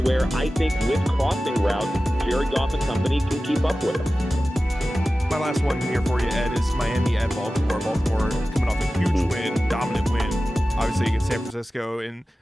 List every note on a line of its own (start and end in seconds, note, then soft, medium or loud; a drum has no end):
0.00 0.52 E3 medium
0.00 0.52 G3 medium
0.00 0.28 B3 medium
0.00 0.52 B3 medium
0.00 0.28 E4 medium
0.00 0.28 F#4 medium
0.00 0.28 G4 medium
0.00 0.28 D5 medium
0.00 0.52 E5 loud
0.06 0.19 E3 loud
0.06 kick loud
0.06 closed hi-hat medium
0.06 high conga medium
0.06 shaker medium
0.19 0.27 D1 medium
0.19 0.30 B3 loud
0.19 closed hi-hat soft
0.19 djembe tone medium
0.19 high conga loud
0.19 shaker medium
0.31 0.48 D1 loud
0.31 0.44 B3 loud
0.31 0.43 B3 medium
0.31 0.43 E4 medium
0.31 0.43 F#4 medium
0.31 0.43 G4 medium
0.31 0.43 B4 loud
0.31 open hi-hat medium
0.31 low conga medium
0.31 shaker loud
0.45 shaker soft
0.56 0.88 F#1 loud
0.56 4.52 C#3 medium
0.56 0.69 E3 loud
0.56 4.52 F#3 medium
0.56 4.52 A3 medium
0.56 1.42 A3 medium
0.56 1.42 C#4 medium
0.56 1.42 F#4 medium
0.56 1.42 A4 medium
0.56 1.42 C#5 medium
0.56 0.97 F#5 loud
0.56 11.50 A5 loud
0.56 kick loud
0.56 closed hi-hat medium
0.56 shaker medium
0.70 closed hi-hat soft
0.70 shaker medium
0.81 0.89 A3 medium
0.81 open hi-hat medium
0.81 djembe tone medium
0.81 low conga medium
0.81 shaker soft
0.94 1.02 F#2 medium
0.94 1.08 A5 loud
0.94 closed hi-hat soft
0.94 djembe slap medium
0.94 high conga medium
0.94 shaker medium
1.06 1.33 B5 loud
1.06 kick loud
1.06 closed hi-hat medium
1.06 shaker medium
1.20 1.27 F#2 loud
1.20 closed hi-hat soft
1.20 shaker soft
1.31 1.44 B3 loud
1.31 4.06 A5 loud
1.31 open hi-hat medium
1.31 djembe tone medium
1.31 djembe bass medium
1.31 shaker medium
1.45 2.53 A3 loud
1.45 1.51 C#4 medium
1.45 2.53 C#4 medium
1.45 2.53 F#4 medium
1.45 2.53 A4 medium
1.45 2.53 B4 loud
1.45 closed hi-hat soft
1.45 shaker medium
1.56 1.69 E4 medium
1.56 kick loud
1.56 closed hi-hat medium
1.56 shaker soft
1.70 cross-stick medium
1.70 closed hi-hat soft
1.70 high conga loud
1.70 shaker medium
1.80 1.88 A3 medium
1.80 open hi-hat medium
1.80 high conga medium
1.80 low conga loud
1.80 shaker soft
1.94 2.02 A1 medium
1.94 2.05 B3 medium
1.94 kick medium
1.94 closed hi-hat soft
1.94 djembe slap medium
1.94 high conga loud
1.94 djembe tone medium
1.94 djembe bass loud
1.94 shaker medium
2.06 2.19 B3 medium
2.06 kick loud
2.06 closed hi-hat medium
2.06 shaker medium
2.20 2.27 E1 medium
2.20 closed hi-hat soft
2.20 djembe slap loud
2.20 djembe tone medium
2.20 shaker medium
2.31 2.48 E1 medium
2.31 2.44 B3 loud
2.31 open hi-hat loud
2.31 high conga medium
2.31 shaker loud
2.46 shaker soft
2.56 2.87 F#1 loud
2.56 3.42 A3 medium
2.56 3.42 C#4 medium
2.56 3.42 F#4 medium
2.56 3.42 A4 medium
2.56 3.42 C#5 medium
2.56 kick loud
2.56 cross-stick medium
2.56 closed hi-hat medium
2.56 shaker medium
2.69 2.80 B2 loud
2.69 closed hi-hat soft
2.69 shaker medium
2.81 2.88 A3 medium
2.81 open hi-hat medium
2.81 djembe tone medium
2.81 low conga medium
2.81 shaker medium
2.95 3.02 F#2 loud
2.95 3.05 B3 medium
2.95 closed hi-hat soft
2.95 djembe slap medium
2.95 high conga loud
2.95 shaker soft
3.06 3.18 B2 loud
3.06 kick loud
3.06 closed hi-hat medium
3.06 shaker soft
3.20 3.27 F#2 loud
3.20 closed hi-hat soft
3.20 shaker medium
3.31 3.44 B3 loud
3.31 open hi-hat loud
3.31 djembe slap medium
3.31 djembe tone medium
3.31 djembe bass loud
3.31 shaker medium
3.45 4.28 A3 medium
3.45 4.28 C#4 medium
3.45 4.28 F#4 medium
3.45 4.28 A4 medium
3.45 4.28 F#5 medium
3.45 closed hi-hat soft
3.45 shaker medium
3.56 3.69 C#4 loud
3.56 kick loud
3.56 closed hi-hat medium
3.56 djembe tone medium
3.56 low conga loud
3.56 shaker medium
3.70 cross-stick medium
3.70 closed hi-hat soft
3.70 high conga loud
3.70 shaker medium
3.80 3.88 E3 loud
3.80 open hi-hat medium
3.80 djembe tone medium
3.80 shaker medium
3.95 4.01 F#3 medium
3.95 kick medium
3.95 cross-stick medium
3.95 closed hi-hat soft
3.95 high conga medium
3.95 low conga medium
3.95 shaker medium
4.06 4.18 E3 loud
4.06 kick loud
4.06 closed hi-hat medium
4.06 high conga medium
4.06 shaker loud
4.20 4.29 B3 loud
4.20 closed hi-hat soft
4.20 djembe tone medium
4.20 high conga loud
4.20 shaker soft
4.30 4.48 C#2 medium
4.30 4.44 B3 loud
4.30 open hi-hat loud
4.30 low conga loud
4.30 shaker loud
4.45 closed hi-hat soft
4.45 shaker medium
4.55 4.87 E1 loud
4.55 4.68 E3 loud
4.55 8.52 E3 medium
4.55 8.52 G3 medium
4.55 8.52 B3 medium
4.55 5.42 B3 medium
4.55 5.42 E4 medium
4.55 5.42 G4 medium
4.55 5.42 B4 loud
4.55 4.97 F#5 medium
4.55 kick loud
4.55 closed hi-hat medium
4.55 shaker medium
4.70 closed hi-hat soft
4.70 shaker medium
4.81 4.88 A3 medium
4.81 open hi-hat loud
4.81 djembe tone medium
4.81 low conga medium
4.81 shaker medium
4.95 5.02 E2 loud
4.95 5.33 G5 loud
4.95 closed hi-hat soft
4.95 djembe slap medium
4.95 high conga medium
4.95 shaker medium
5.06 kick loud
5.06 closed hi-hat medium
5.06 shaker medium
5.20 5.27 E2 loud
5.20 closed hi-hat soft
5.20 shaker medium
5.30 5.44 B3 loud
5.30 5.56 F#5 medium
5.30 open hi-hat medium
5.30 djembe tone medium
5.30 djembe bass loud
5.30 shaker medium
5.45 6.53 B3 medium
5.45 5.51 D4 medium
5.45 6.53 E4 medium
5.45 6.53 F#4 medium
5.45 6.53 G4 medium
5.45 6.53 A4 loud
5.45 closed hi-hat soft
5.45 shaker medium
5.56 6.03 F#5 loud
5.56 kick loud
5.56 closed hi-hat medium
5.56 shaker medium
5.70 cross-stick medium
5.70 closed hi-hat soft
5.70 high conga loud
5.70 shaker medium
5.81 5.88 A3 medium
5.81 open hi-hat loud
5.81 high conga medium
5.81 low conga loud
5.81 shaker medium
5.95 6.02 G1 medium
5.95 6.04 B3 medium
5.95 kick medium
5.95 closed hi-hat soft
5.95 djembe slap medium
5.95 djembe tone medium
5.95 high conga loud
5.95 djembe bass loud
5.95 shaker medium
6.05 6.19 B3 medium
6.05 6.58 A5 loud
6.05 kick loud
6.05 closed hi-hat medium
6.05 shaker loud
6.19 6.27 D1 medium
6.19 closed hi-hat soft
6.19 djembe slap loud
6.19 djembe tone loud
6.19 shaker medium
6.31 6.49 D1 medium
6.31 6.44 B3 loud
6.31 open hi-hat loud
6.31 high conga medium
6.31 shaker loud
6.46 shaker medium
6.56 6.87 E1 loud
6.56 7.42 B3 medium
6.56 7.42 E4 medium
6.56 7.42 F#4 medium
6.56 7.42 G4 medium
6.56 7.42 B4 medium
6.56 7.56 B5 loud
6.56 kick loud
6.56 closed hi-hat medium
6.56 shaker medium
6.70 6.80 B2 loud
6.70 closed hi-hat soft
6.70 shaker loud
6.81 6.88 A3 medium
6.81 open hi-hat medium
6.81 djembe tone loud
6.81 low conga medium
6.81 shaker medium
6.95 7.02 E2 loud
6.95 7.05 B3 medium
6.95 closed hi-hat soft
6.95 high conga medium
6.95 shaker medium
7.05 7.18 B2 loud
7.05 kick loud
7.05 closed hi-hat medium
7.05 shaker medium
7.20 7.27 E2 medium
7.20 closed hi-hat soft
7.20 shaker medium
7.31 7.44 B3 loud
7.31 open hi-hat medium
7.31 djembe slap medium
7.31 djembe tone medium
7.31 djembe bass loud
7.31 shaker loud
7.45 8.28 B3 medium
7.45 8.28 E4 medium
7.45 8.28 F#4 medium
7.45 8.28 G4 medium
7.45 8.28 D5 medium
7.45 closed hi-hat soft
7.45 shaker medium
7.55 7.69 D4 loud
7.55 kick loud
7.55 closed hi-hat medium
7.55 djembe tone loud
7.55 low conga loud
7.55 shaker medium
7.70 cross-stick medium
7.70 closed hi-hat soft
7.70 high conga loud
7.70 shaker medium
7.80 7.88 E3 loud
7.80 open hi-hat medium
7.80 djembe tone medium
7.80 shaker medium
7.94 8.02 G1 medium
7.94 8.01 G3 medium
7.94 kick medium
7.94 closed hi-hat soft
7.94 high conga loud
7.94 low conga loud
7.94 shaker medium
8.06 8.18 E3 loud
8.06 kick loud
8.06 closed hi-hat medium
8.06 high conga medium
8.06 shaker loud
8.19 8.27 D1 medium
8.19 8.29 B3 loud
8.19 closed hi-hat soft
8.19 high conga loud
8.19 djembe tone loud
8.19 shaker medium
8.31 8.49 D1 medium
8.31 8.44 B3 loud
8.31 8.43 B3 medium
8.31 8.43 E4 medium
8.31 8.43 F#4 medium
8.31 8.43 G4 medium
8.31 8.43 B4 loud
8.31 open hi-hat loud
8.31 low conga medium
8.31 shaker loud
8.45 shaker medium
8.56 8.87 F#1 loud
8.56 11.50 C#3 medium
8.56 8.68 E3 loud
8.56 11.50 F#3 medium
8.56 9.41 A3 medium
8.56 11.50 A3 medium
8.56 9.42 C#4 medium
8.56 9.42 F#4 medium
8.56 9.41 A4 medium
8.56 9.42 C#5 loud
8.56 8.92 F#5 loud
8.56 kick loud
8.56 closed hi-hat medium
8.56 shaker medium
8.70 closed hi-hat soft
8.70 shaker loud
8.81 8.88 A3 medium
8.81 open hi-hat medium
8.81 djembe tone loud
8.81 low conga medium
8.81 shaker medium
8.95 9.02 F#2 medium
8.95 9.32 A5 loud
8.95 closed hi-hat soft
8.95 djembe slap medium
8.95 high conga medium
8.95 shaker medium
9.06 kick loud
9.06 closed hi-hat medium
9.06 shaker medium
9.20 9.27 F#2 medium
9.20 closed hi-hat soft
9.20 shaker medium
9.30 9.44 B3 loud
9.30 9.55 F#5 medium
9.30 open hi-hat medium
9.30 djembe tone medium
9.30 djembe bass loud
9.30 shaker loud
9.45 10.53 A3 loud
9.45 9.51 C#4 medium
9.45 10.53 C#4 medium
9.45 10.53 F#4 medium
9.45 10.53 A4 medium
9.45 10.53 B4 loud
9.45 closed hi-hat soft
9.45 shaker medium
9.56 9.68 E4 medium
9.56 9.72 F#5 loud
9.56 kick loud
9.56 closed hi-hat medium
9.56 shaker medium
9.70 10.08 A5 loud
9.70 cross-stick medium
9.70 closed hi-hat soft
9.70 high conga loud
9.70 shaker medium
9.81 9.88 A3 medium
9.81 open hi-hat medium
9.81 high conga loud
9.81 low conga loud
9.81 shaker medium
9.94 10.02 A1 medium
9.94 kick medium
9.94 closed hi-hat soft
9.94 djembe slap medium
9.94 high conga loud
9.94 djembe tone loud
9.94 djembe bass medium
9.94 shaker medium
10.06 10.19 B3 medium
10.06 10.33 B5 loud
10.06 kick loud
10.06 closed hi-hat medium
10.06 shaker loud
10.20 10.27 E1 medium
10.20 closed hi-hat soft
10.20 djembe slap loud
10.20 djembe tone medium
10.20 shaker medium
10.31 10.48 E1 loud
10.31 10.44 B3 loud
10.31 11.50 A5 loud
10.31 open hi-hat medium
10.31 high conga medium
10.31 shaker loud
10.46 shaker medium
10.56 10.87 F#1 loud
10.56 11.42 A3 medium
10.56 11.42 C#4 medium
10.56 11.42 F#4 medium
10.56 11.42 A4 medium
10.56 11.42 C#5 medium
10.56 kick loud
10.56 closed hi-hat medium
10.56 shaker medium
10.70 10.80 B2 loud
10.70 closed hi-hat soft
10.70 shaker loud
10.80 10.88 A3 medium
10.80 open hi-hat medium
10.80 djembe tone medium
10.80 low conga medium
10.80 shaker medium
10.95 11.02 F#2 medium
10.95 11.05 B3 medium
10.95 closed hi-hat soft
10.95 high conga medium
10.95 shaker medium
11.06 11.19 B2 loud
11.06 kick loud
11.06 closed hi-hat medium
11.06 shaker medium
11.20 11.27 F#2 loud
11.20 closed hi-hat soft
11.20 shaker medium
11.31 11.44 B3 loud
11.31 open hi-hat medium
11.31 djembe slap medium
11.31 djembe tone medium
11.31 djembe bass loud
11.31 shaker loud
11.45 11.50 A3 medium
11.45 11.50 C#4 medium
11.45 11.50 F#4 medium
11.45 11.50 A4 medium
11.45 11.50 F#5 medium
11.45 closed hi-hat soft
11.45 shaker medium